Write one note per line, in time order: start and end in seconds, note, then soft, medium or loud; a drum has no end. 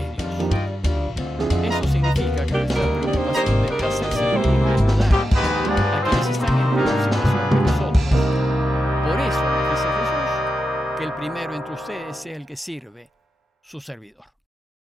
0.00 0.17 D#2 medium
0.18 0.50 F2 medium
0.18 0.41 D#3 medium
0.18 0.41 G3 medium
0.18 0.41 D4 medium
0.18 0.42 F4 medium
0.18 kick soft
0.18 hi-hat pedal medium
0.18 ride medium
0.39 0.50 F3 medium
0.39 0.50 A#3 medium
0.39 0.50 D4 medium
0.39 0.51 D#4 medium
0.39 0.51 G4 medium
0.39 ride soft
0.50 0.83 G2 loud
0.50 0.73 D#3 medium
0.50 0.74 G3 medium
0.50 0.74 D4 medium
0.50 0.66 F4 medium
0.50 0.74 F4 medium
0.50 0.66 D5 medium
0.50 0.66 D#5 medium
0.50 0.66 G5 medium
0.50 kick soft
0.50 ride medium
0.83 0.95 D#2 loud
0.83 1.06 D#3 medium
0.83 1.07 G3 medium
0.83 1.07 D4 medium
0.83 1.07 F4 medium
0.83 kick soft
0.83 hi-hat pedal medium
0.83 ride medium
0.95 1.05 D2 medium
1.06 1.15 A#1 medium
1.16 1.49 D2 medium
1.16 1.40 D3 medium
1.16 1.40 G#3 medium
1.16 1.40 C4 medium
1.16 1.41 F4 medium
1.16 kick soft
1.16 ride medium
1.38 1.81 F3 medium
1.38 1.81 C4 medium
1.38 1.81 D4 medium
1.38 1.81 E4 medium
1.38 1.81 G#4 medium
1.38 snare soft
1.50 1.81 F2 loud
1.50 1.72 D3 medium
1.50 1.73 G#3 medium
1.50 1.73 C4 medium
1.50 1.73 F4 medium
1.50 kick soft
1.50 hi-hat pedal medium
1.50 ride medium
1.71 1.79 F4 medium
1.71 1.79 B4 medium
1.71 1.79 D#5 medium
1.71 1.79 A#5 loud
1.71 ride soft
1.82 2.14 C#2 medium
1.82 2.05 C#3 medium
1.82 2.06 B3 medium
1.82 2.06 F4 medium
1.82 2.06 A#4 medium
1.82 kick soft
1.82 ride medium
2.03 2.11 F4 medium
2.03 2.11 B4 medium
2.03 2.11 D#5 medium
2.03 2.11 A#5 loud
2.16 2.48 D#2 loud
2.16 2.38 C#3 medium
2.16 2.39 B3 medium
2.16 2.39 F4 medium
2.16 2.39 A#4 medium
2.16 kick soft
2.16 hi-hat pedal medium
2.16 ride medium
2.37 ride medium
2.48 2.80 C2 medium
2.48 2.71 C3 medium
2.48 2.72 D#3 medium
2.48 2.72 A#3 medium
2.48 2.72 D4 medium
2.48 kick soft
2.48 ride medium
2.52 2.61 D#3 medium
2.52 2.61 A#3 medium
2.52 2.61 D4 medium
2.52 2.61 G4 medium
2.70 snare medium
2.70 ride medium
2.74 3.03 G3 medium
2.74 3.03 D4 medium
2.74 3.03 D#4 medium
2.74 3.03 A#4 medium
2.80 3.13 D2 medium
2.80 3.04 C3 medium
2.80 3.04 D#3 medium
2.80 3.05 A#3 medium
2.80 3.05 D4 medium
2.80 hi-hat pedal medium
3.02 3.45 D#3 medium
3.02 3.45 A#3 medium
3.02 3.15 A#3 medium
3.02 3.45 C4 medium
3.02 3.45 D4 medium
3.02 3.14 D#4 medium
3.02 3.45 G4 medium
3.02 3.15 G4 medium
3.02 3.15 D5 medium
3.02 ride soft
3.13 3.33 D#2 medium
3.13 3.36 C3 soft
3.13 3.37 D#3 medium
3.13 3.37 A#3 medium
3.13 3.35 A#3 medium
3.13 3.37 D4 medium
3.13 3.35 D#4 medium
3.13 3.35 G4 medium
3.13 3.36 C5 loud
3.13 kick soft
3.13 ride medium
3.34 3.66 A#3 loud
3.34 3.43 D#4 loud
3.34 3.66 D#4 medium
3.34 3.66 G4 medium
3.34 3.43 C5 medium
3.34 3.67 C5 loud
3.34 3.43 D5 medium
3.34 3.43 A#5 loud
3.34 muted upright bass stroke soft
3.46 3.66 G#1 loud
3.46 3.70 C3 medium
3.46 3.70 D#3 medium
3.46 3.70 A#3 medium
3.46 3.70 D4 medium
3.46 kick soft
3.46 hi-hat pedal medium
3.46 ride medium
3.68 3.80 G3 medium
3.68 3.80 D4 medium
3.68 3.80 D#4 medium
3.68 3.80 A#4 medium
3.68 muted upright bass stroke soft
3.68 ride medium
3.79 4.11 G1 medium
3.79 4.02 C3 medium
3.79 4.03 D#3 medium
3.79 4.00 A#3 medium
3.79 4.03 A#3 medium
3.79 4.04 D4 medium
3.79 4.00 D#4 medium
3.79 4.00 G4 medium
3.79 4.01 C5 loud
3.79 kick soft
3.79 ride medium
3.90 snare soft
4.02 4.13 A#3 medium
4.02 4.13 D4 medium
4.02 4.13 G4 medium
4.02 4.13 D#5 medium
4.02 snare soft
4.11 4.44 A#1 medium
4.11 4.35 C3 medium
4.11 4.35 D#3 medium
4.11 4.35 A#3 medium
4.11 4.35 A#3 loud
4.11 4.36 D4 medium
4.11 4.35 D#4 medium
4.11 4.35 G4 loud
4.11 4.35 D5 loud
4.11 kick soft
4.11 hi-hat pedal medium
4.11 ride medium
4.33 5.00 E3 medium
4.33 5.00 G3 medium
4.33 4.75 G#3 medium
4.33 4.76 A#3 medium
4.33 5.01 A#3 medium
4.33 4.76 C4 medium
4.33 5.00 C4 medium
4.33 4.76 E4 medium
4.33 5.01 E4 medium
4.33 4.76 G4 medium
4.33 5.00 G4 medium
4.33 5.00 C5 loud
4.44 4.77 C2 medium
4.44 4.68 C3 soft
4.44 4.68 G#3 medium
4.44 4.68 A#3 soft
4.44 4.69 E4 soft
4.44 kick soft
4.44 ride medium
4.66 4.74 E4 medium
4.66 4.74 A#4 medium
4.66 4.74 C5 medium
4.66 4.74 G#5 medium
4.77 5.10 G#1 loud
4.77 5.00 C3 medium
4.77 5.01 G#3 medium
4.77 5.01 A#3 medium
4.77 5.01 E4 medium
4.77 hi-hat pedal medium
4.88 snare medium
5.00 snare medium
5.11 5.42 G#2 medium
5.11 5.21 C3 medium
5.11 5.22 D#3 medium
5.11 5.34 F3 medium
5.11 5.22 G3 medium
5.11 5.34 G#3 medium
5.11 5.22 G#3 medium
5.11 5.22 C4 medium
5.11 5.34 D#4 medium
5.11 5.22 G4 loud
5.11 5.35 G4 medium
5.11 kick medium
5.11 crash medium
5.31 5.64 D#3 medium
5.31 5.64 G#3 medium
5.31 5.64 B3 medium
5.31 kick medium
5.31 crash medium
5.36 5.65 G#3 loud
5.36 5.65 D#4 medium
5.36 5.65 G4 medium
5.36 5.65 B4 loud
5.42 5.76 D#2 loud
5.42 5.67 F3 medium
5.42 5.67 G#3 medium
5.42 5.68 D#4 medium
5.42 5.68 G4 medium
5.42 hi-hat pedal medium
5.65 6.00 F3 medium
5.65 5.76 G#3 medium
5.65 5.76 B3 medium
5.65 6.00 B3 loud
5.65 6.01 B3 loud
5.65 5.76 D4 medium
5.65 6.00 D4 loud
5.65 5.77 F4 medium
5.65 6.01 F4 loud
5.65 5.77 G4 medium
5.65 6.01 D5 loud
5.65 ride medium
5.69 6.01 G#4 loud
5.77 6.11 G2 loud
5.77 6.01 G3 soft
5.77 6.02 B3 medium
5.77 6.02 F4 medium
5.77 kick soft
5.77 ride medium
5.81 6.03 G#4 medium
6.03 6.26 G#3 loud
6.03 6.25 C4 medium
6.03 6.25 D4 medium
6.03 6.26 F4 loud
6.03 6.26 C5 loud
6.12 6.47 B2 loud
6.12 6.37 G3 medium
6.12 6.37 B3 medium
6.12 6.37 F4 medium
6.12 6.37 G#4 medium
6.12 kick soft
6.12 snare medium
6.12 hi-hat pedal medium
6.12 ride medium
6.25 6.35 B4 medium
6.35 6.73 D#3 loud
6.35 6.73 G3 medium
6.35 6.73 C4 medium
6.35 ride medium
6.40 6.74 A#3 loud
6.40 6.74 D#4 loud
6.40 6.74 G4 medium
6.40 6.74 C5 loud
6.47 6.84 C3 medium
6.47 6.74 C3 medium
6.47 6.74 D#3 medium
6.47 6.74 A#3 medium
6.47 kick soft
6.47 ride medium
6.52 6.75 D4 medium
6.71 7.09 D#3 medium
6.71 7.09 G3 medium
6.71 6.84 A#3 medium
6.71 6.83 C4 medium
6.71 6.84 D4 medium
6.71 6.84 D#4 medium
6.71 6.84 G4 loud
6.76 7.09 G3 medium
6.76 7.09 A#3 medium
6.76 7.09 D4 medium
6.76 7.10 D#4 loud
6.76 7.10 A#4 loud
6.85 7.23 G#2 loud
6.85 7.12 C3 medium
6.85 7.12 D#3 medium
6.85 7.12 A#3 medium
6.85 7.12 D4 medium
6.85 snare medium
6.85 hi-hat pedal medium
7.11 7.91 D3 medium
7.11 7.91 F3 medium
7.11 7.91 B3 medium
7.11 7.92 D4 medium
7.11 7.92 F4 medium
7.11 7.93 G#4 medium
7.11 7.92 B4 medium
7.11 snare medium
7.23 7.64 G2 loud
7.23 7.52 G3 soft
7.23 7.53 B3 medium
7.23 7.54 F4 medium
7.23 mid tom medium
7.28 7.54 G#4 medium
7.51 7.65 G#3 medium
7.51 7.65 B3 medium
7.51 7.65 D4 medium
7.51 7.65 F4 medium
7.51 7.65 G4 medium
7.51 mid tom loud
7.65 8.09 D2 loud
7.65 7.96 G3 medium
7.65 7.96 B3 medium
7.65 7.96 F4 medium
7.65 7.97 G#4 medium
7.65 snare medium
7.65 hi-hat pedal medium
7.94 kick medium
7.94 crash loud
8.07 12.24 C2 loud
8.07 12.24 C3 medium
8.07 12.28 C3 medium
8.07 kick medium
8.07 crash medium
8.11 12.24 C3 loud
8.11 12.29 D#3 medium
8.11 12.24 G3 loud
8.11 12.25 A#3 loud
8.11 12.29 A#3 medium
8.11 12.26 A#3 loud
8.11 12.29 C4 medium
8.11 12.25 D#4 loud
8.11 12.30 D#4 medium
8.11 12.26 G4 loud
8.11 12.31 A#4 medium
8.11 12.25 D5 medium
8.11 12.27 D#5 loud
8.17 12.34 A#3 medium
8.41 cymbal swell soft